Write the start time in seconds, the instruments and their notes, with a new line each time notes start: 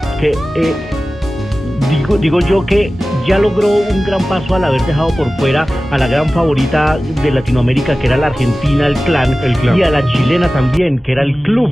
0.02 fingered electric bass G#1, horn section G#2 F#3 D#4, tine electric piano C#4 D#4 F#4 G#4, harmonica F5, kick, closed hi-hat
0.32 fingered electric bass D#2, tine electric piano C#4 D#4 F#4 A#4, kick, closed hi-hat
0.36 harmonica D#5
0.62 tine electric piano C#4 D#4 F#4 G#4, clean electric guitar D#4 F#4 C#5, snare, closed hi-hat
0.92 fingered electric bass C#2, horn section D#3 C#4 F#4, tine electric piano C#4 D#4 F#4 G#4, harmonica C#5, kick, closed hi-hat
1.22 tine electric piano C#4 D#4 F#4 G#4, kick, closed hi-hat
1.38 fingered electric bass G#2, snare
1.52 fingered electric bass G#1, tine electric piano C#4 D#4 F#4 G#4, kick, closed hi-hat
1.67 fingered electric bass A#1
1.81 tine electric piano C#4 D#4 F#4 G#4, clean electric guitar D#4 F#4 C#5, snare, closed hi-hat
1.97 fingered electric bass G#1
2.11 fingered electric bass G#2, tine electric piano C#4 D#4 F#4 G#4, kick, closed hi-hat
2.40 fingered electric bass A#1, horn section C#3 A#3 F4, tine electric piano A#3 C#4 F4 G#4, kick, closed hi-hat
2.70 fingered electric bass F2, tine electric piano A#3 C#4 F4 G#4, kick, closed hi-hat
2.99 tine electric piano A#3 C#4 F4 G#4, clean electric guitar F4 G#4 C#5, snare, closed hi-hat
3.04 harmonica C5
3.30 fingered electric bass A#1, horn section F3 C#4 G#4, tine electric piano A#3 C#4 F4 G#4, kick, closed hi-hat
3.34 harmonica F#4 A#4 C#5
3.61 tine electric piano A#3 C#4 F4 G#4, harmonica F5, closed hi-hat
3.75 muted fingered electric bass stroke, snare
3.90 fingered electric bass C#2, tine electric piano A#3 C#4 F4 G#4, harmonica G#5, kick, closed hi-hat
4.19 fingered electric bass G#1, tine electric piano A#3 C#4 F4 G#4, clean electric guitar F4 G#4 C#5, harmonica A#5, snare, closed hi-hat
4.49 fingered electric bass A1, tine electric piano A#3 C#4 F4 G#4, harmonica A#5, kick, open hi-hat
4.78 fingered electric bass A#1, horn section F3 C#4 G#4, tine electric piano A#3 C#4 F4 G#4, kick, closed hi-hat
4.83 harmonica G#5
5.09 fingered electric bass F2, tine electric piano A#3 C#4 F4 G#4, harmonica F5, kick, closed hi-hat
5.38 tine electric piano A#3 C#4 F4 G#4, clean electric guitar F4 G#4 C#5, harmonica D#5, snare, closed hi-hat
5.68 fingered electric bass C#2, horn section F3 C#4 G#4, tine electric piano A#3 C#4 F4 A#4, harmonica F#4 A#4 C#5, kick, closed hi-hat
5.98 tine electric piano A#3 C#4 F4 G#4, harmonica F5, kick, closed hi-hat
6.13 muted fingered electric bass stroke, snare
6.28 fingered electric bass C2, tine electric piano A#3 C#4 F4 G#4, kick, closed hi-hat
6.58 fingered electric bass C#2, tine electric piano A#3 C#4 F4 G#4, clean electric guitar F4 G#4 C#5, snare, closed hi-hat
6.87 fingered electric bass G1, tine electric piano A#3 C#4 F4 G#4, kick, closed hi-hat
7.03 snare
7.16 fingered electric bass G#1, horn section D#3 C#4 F#4, tine electric piano C#4 D#4 F#4 G#4, kick, closed hi-hat
7.46 fingered electric bass D#2, tine electric piano C#4 D#4 F#4 G#4, kick, closed hi-hat
7.76 tine electric piano C#4 D#4 F#4 G#4, clean electric guitar F#4 G#4 C#5, harmonica G#4, snare, closed hi-hat
8.06 fingered electric bass G#1, horn section D#3 C#4 F#4, tine electric piano C#4 D#4 F#4 G#4, harmonica A#4, kick, closed hi-hat
8.32 tine electric piano C#4 D#4 F#4, harmonica C5
8.37 tine electric piano G#4, harmonica C#5, closed hi-hat
8.51 muted fingered electric bass stroke, snare
8.66 fingered electric bass A#1, tine electric piano C#4 D#4 F#4 G#4, harmonica D#5, kick, closed hi-hat
8.95 fingered electric bass F#1, tine electric piano C#4 D#4 F#4 G#4, clean electric guitar F#4 G#4 C#5, harmonica F5, snare, closed hi-hat
9.25 fingered electric bass G1, tine electric piano C#4 D#4 F#4 G#4, kick, closed hi-hat
9.41 snare
9.54 fingered electric bass G#1, horn section D#3 C#4 F#4, tine electric piano C#4 D#4 F#4 G#4, harmonica D#5, kick, closed hi-hat
9.84 fingered electric bass D#2, tine electric piano C#4 D#4 F#4 G#4, kick, closed hi-hat
10.13 tine electric piano C#4 D#4 F#4 G#4, clean electric guitar F#4 G#4 C#5, snare, closed hi-hat
10.44 fingered electric bass C2, horn section D#3 C#4 F#4, tine electric piano C#4 D#4 F#4 G#4, kick, closed hi-hat
10.73 fingered electric bass A#1, tine electric piano C#4 D#4 F#4 G#4, kick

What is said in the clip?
que eh, digo digo yo que ya logró un gran paso al haber dejado por fuera a la gran favorita de Latinoamérica que era la Argentina, el clan, El Clan. y a la chilena también, que era el club.